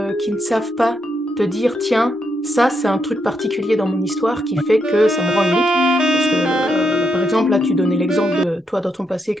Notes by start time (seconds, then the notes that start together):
0.09 G#4
0.32 F4
0.56 D#4
0.80 F4
1.03 D4
1.28 D#4
1.52 F4
1.75 G4
1.98 D#4
2.22 D4
2.45 D#4
2.69 D4
2.92 D#4
3.16 F4
3.39 G4
3.63 D#4
3.86 D4
4.10 D#4
4.34 D4
4.58 D#4
4.81 D4 F4
5.04 D#4
5.28 F4
5.51 F4
5.75 C4
5.98 D4 D#4
6.22 D#4
6.44 C4 F4
6.68 D#4
6.92 F4
7.15 F4
7.38 C4
7.61 D4
7.85 D#4
8.09 D4 F4
8.32 D4 D#4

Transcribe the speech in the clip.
qui ne savent pas te dire, tiens, ça, c'est un truc particulier dans mon histoire qui fait que ça me rend unique. Parce que, bah, par exemple, là, tu donnais l'exemple de toi dans ton passé que